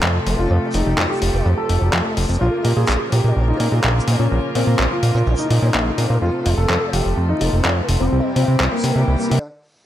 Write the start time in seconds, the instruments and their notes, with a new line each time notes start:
Already playing: string section C3 F3 A3 F4 A4
0.03 analog synth bass F2, clap
0.27 analog synth bass F1, open hi-hat
0.38 analog synth bass F1, grand piano F4
0.50 analog synth bass F2, string section G4
0.74 analog synth bass F1, grand piano D#4, open hi-hat
0.86 analog synth bass F1
0.98 analog synth bass F2, clap
1.10 grand piano G4
1.22 analog synth bass F1, open hi-hat
1.34 analog synth bass F1
1.46 analog synth bass F2
1.58 grand piano A4
1.69 analog synth bass F1, open hi-hat
1.81 analog synth bass F1
1.93 analog synth bass F2, clap
2.17 analog synth bass F1, open hi-hat
2.29 analog synth bass F1
2.41 analog synth bass A#1, string section C#3 A#3 F4 A#4, grand piano F4
2.65 analog synth bass A#2, open hi-hat
2.77 analog synth bass A#2, grand piano G#4
2.88 analog synth bass A#1, clap
3.12 analog synth bass A#2, grand piano G4, open hi-hat
3.24 analog synth bass A#2
3.36 analog synth bass A#1
3.48 grand piano D#4
3.60 analog synth bass A#2, open hi-hat
3.72 analog synth bass A#2
3.84 analog synth bass A#1, clap
4.08 analog synth bass A#2, open hi-hat
4.20 analog synth bass A#2, grand piano C#4
4.31 analog synth bass A#1
4.55 analog synth bass A#2, grand piano C4, open hi-hat
4.67 analog synth bass A#2
4.79 analog synth bass A#1, clap
4.91 grand piano F4
5.03 analog synth bass A#2, open hi-hat
5.15 analog synth bass A#2
5.27 analog synth bass A#1
5.39 grand piano D#4
5.50 analog synth bass A#2, open hi-hat
5.62 analog synth bass A#2
5.74 analog synth bass A#1, clap
5.98 analog synth bass A#2, open hi-hat
6.10 analog synth bass A#2
6.22 analog synth bass F2, string section C3 F3 A3 A4, grand piano F4
6.46 analog synth bass F1, open hi-hat
6.58 analog synth bass F1, grand piano A4
6.69 analog synth bass F2, clap
6.93 analog synth bass F1, grand piano G4, open hi-hat
7.05 analog synth bass F1
7.17 analog synth bass F2
7.29 grand piano D#4
7.41 analog synth bass F1, open hi-hat
7.53 analog synth bass F1
7.65 analog synth bass F2, clap
7.88 analog synth bass F1, open hi-hat
8.00 analog synth bass F1, grand piano C4
8.12 analog synth bass C2, string section E3 G3 E4 G4
8.36 analog synth bass C3, grand piano C4, open hi-hat
8.48 analog synth bass C3
8.60 analog synth bass C2, clap
8.72 grand piano A#3
8.84 analog synth bass C3, open hi-hat
8.96 analog synth bass C3
9.08 analog synth bass C2
9.20 grand piano A#3
9.31 analog synth bass C3, open hi-hat